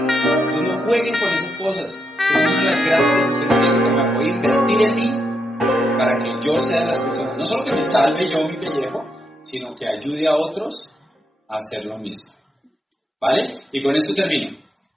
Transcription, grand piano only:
0.00 0.23 C3 loud
0.00 0.24 A#3 loud
0.00 0.24 D#4 loud
0.00 0.24 G4 loud
0.00 2.99 C5 loud
0.23 1.06 C3 medium
0.23 1.07 A#3 medium
0.23 1.07 D#4 medium
0.23 1.07 G4 medium
0.23 0.29 D5 medium
0.31 1.10 D#5 medium
2.33 2.97 C3 medium
2.33 2.97 A#3 medium
2.33 2.98 D#4 medium
2.33 2.98 G4 medium
2.33 2.98 D#5 medium
2.97 3.41 B2 medium
2.97 3.41 B3 medium
2.97 3.41 D4 medium
2.97 3.42 G#4 medium
2.97 3.42 C#5 medium
3.50 4.24 A#2 loud
3.50 4.25 A#3 loud
3.50 4.25 C#4 loud
3.50 4.25 G4 loud
3.50 4.25 C5 loud
4.44 5.27 A#2 medium
4.44 5.28 A#3 medium
4.44 5.28 C#4 medium
4.44 5.28 G4 medium
4.44 4.50 C5 medium
4.52 5.31 C#5 loud
5.60 6.35 A#2 loud
5.60 6.35 A#3 loud
5.60 6.35 C#4 loud
5.60 6.35 G4 loud
5.60 5.68 B4 loud
5.68 6.39 C5 loud
6.55 6.85 A#2 medium
6.55 6.86 A#3 medium
6.55 6.86 C#4 medium
6.55 6.86 G4 medium
6.55 6.86 C5 medium
6.92 7.57 A#2 medium
6.92 7.57 A#3 medium
6.92 7.00 C4 medium
6.92 7.57 G4 medium
6.92 7.58 C5 medium
6.99 7.60 C#4 medium
7.71 8.45 D#3 loud
7.71 8.46 A#3 loud
7.71 8.46 C#4 loud
7.71 8.46 F4 loud
7.71 8.46 G4 loud
7.71 8.46 C5 loud
8.65 9.49 D#3 medium
8.65 9.49 A#3 medium
8.65 9.49 C#4 medium
8.65 9.49 F4 medium
8.65 9.49 G4 medium
8.65 9.50 C#5 medium
9.82 10.56 D#3 loud
9.82 10.56 A#3 loud
9.82 10.56 C#4 loud
9.82 10.57 F4 loud
9.82 10.57 G4 loud
9.82 10.57 C5 loud
10.76 11.06 D#3 medium
10.76 11.07 A#3 medium
10.76 11.07 C#4 medium
10.76 11.07 F4 medium
10.76 11.07 G4 medium
10.76 11.07 C#5 medium
11.13 11.78 D#3 medium
11.13 11.78 A#3 medium
11.13 11.78 C#4 medium
11.13 11.78 F4 medium
11.13 11.79 G4 medium
11.13 11.79 C5 medium

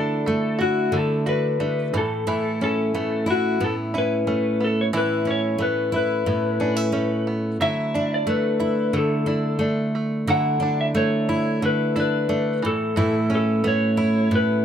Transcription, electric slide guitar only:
0.00 0.63 A4 medium
0.61 0.95 F#4 medium
0.97 1.28 A4 medium
1.29 1.96 B4 medium
1.98 2.58 A4 medium
2.64 3.25 A4 medium
3.30 3.63 F#4 medium
3.64 3.73 A4 medium
3.98 4.65 B4 medium
4.64 4.80 A4 medium
4.81 4.86 C#5 medium
4.97 5.30 B4 medium
5.31 5.63 C#5 medium
5.62 5.93 B4 medium
5.96 7.25 B4 medium
7.62 8.13 E5 medium
8.14 8.30 D5 medium
8.29 8.98 B4 medium
8.97 9.59 A4 medium
10.30 10.80 F#5 medium
10.81 10.86 E5 medium
10.97 11.65 C#5 medium
11.66 11.96 B4 medium
12.00 12.61 B4 medium
12.66 13.34 A4 medium
13.35 13.68 A4 medium
13.68 14.35 C#5 medium
14.35 14.64 B4 medium

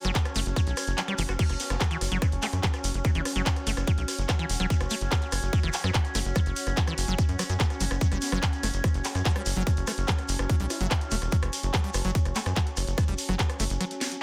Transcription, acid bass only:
0.05 0.11 F#3 loud
0.15 0.19 F#3 medium
0.36 0.40 A3 loud
0.56 0.61 F#3 loud
0.98 1.02 F#3 medium
1.08 1.15 G3 loud
1.18 1.23 E3 loud
1.29 1.33 F#4 medium
1.39 1.43 F#3 loud
1.81 1.87 F#3 medium
1.91 1.97 E3 loud
2.12 2.18 F#3 loud
2.22 2.26 F#3 medium
2.43 2.47 A3 loud
2.63 2.68 F#3 loud
3.05 3.11 F#3 medium
3.15 3.21 E3 loud
3.36 3.42 F#3 loud
3.46 3.50 F#3 medium
3.67 3.71 A3 loud
3.87 3.92 F#3 loud
4.29 4.35 F#3 medium
4.39 4.46 E3 loud
4.60 4.66 F#3 loud
4.91 4.95 A3 loud
5.12 5.16 F#3 loud
5.53 5.59 F#3 medium
5.63 5.70 E3 loud
5.84 5.90 F#3 loud
5.94 5.99 F#3 medium
6.15 6.19 A3 loud
6.36 6.40 F#3 loud
6.77 6.83 F#3 medium
6.87 6.94 E3 loud
7.08 7.15 F#3 loud
7.39 7.43 F#3 loud
7.50 7.54 F#3 medium
7.60 7.66 A3 medium
7.81 7.85 F#3 loud
8.01 8.08 F#3 medium
8.12 8.18 G3 medium
8.32 8.39 F#3 loud
8.43 8.47 F#3 medium
8.63 8.68 A3 loud
8.84 8.88 F#3 loud
9.25 9.32 F#3 medium
9.36 9.42 G3 medium
9.56 9.63 F#3 loud
9.67 9.71 F#3 medium
9.87 9.92 A3 loud
10.08 10.12 F#3 loud
10.49 10.56 F#3 medium
10.60 10.66 G3 medium
10.81 10.87 F#3 loud
10.91 10.95 F#3 medium
11.12 11.16 A3 loud
11.32 11.37 F#3 loud
11.74 11.80 F#3 medium
11.84 11.90 G3 medium
12.05 12.11 F#3 loud
12.15 12.19 F#3 medium
12.36 12.40 A3 loud
12.56 12.61 F#3 loud
12.98 13.04 F#3 medium
13.08 13.14 G3 medium
13.29 13.35 F#3 loud
13.39 13.43 F#3 medium
13.60 13.64 A3 loud
13.81 13.85 F#3 loud

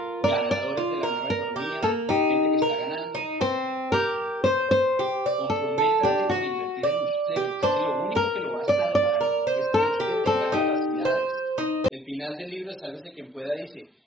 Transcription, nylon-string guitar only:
0.00 0.23 A#4 medium
0.24 0.50 D5 loud
0.51 1.30 D5 loud
1.30 1.83 A#4 loud
1.84 1.91 A4 medium
2.10 2.58 G4 medium
3.41 3.90 C5 loud
3.92 4.42 A#4 loud
4.44 4.70 C5 loud
4.71 5.49 C5 loud
5.50 6.00 A4 medium
6.03 6.29 G4 medium
6.29 6.79 F#4 medium
7.63 8.16 C5 loud
8.16 8.69 A#4 medium
8.69 8.94 D5 loud
8.95 9.74 D5 loud
9.74 10.13 A#4 loud
10.13 10.27 A4 loud
10.27 10.54 A4 medium
10.54 11.02 G4 medium

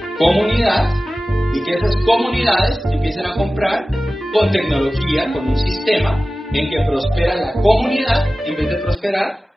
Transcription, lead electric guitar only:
0.02 0.13 F4 medium
0.16 0.26 A#4 medium
0.28 0.39 G4 medium
0.41 0.52 F4 medium
0.55 0.66 A#4 medium
0.70 0.83 G4 medium
0.83 1.05 F4 medium
1.08 2.58 F4 medium
3.94 4.05 A#4 medium
4.08 4.21 G4 medium
4.21 4.32 F4 medium
4.33 4.44 A#4 medium
4.47 4.59 G4 medium
4.59 4.70 F4 medium
4.72 4.85 A#4 medium
4.85 4.97 G4 medium
4.97 5.21 F4 medium
5.25 6.76 D4 medium
7.85 7.99 D5 medium
7.99 8.10 C5 medium
8.12 8.23 D5 medium
8.26 8.38 C5 medium
8.38 8.49 D5 medium
8.52 8.62 C5 medium
8.65 8.95 D5 loud

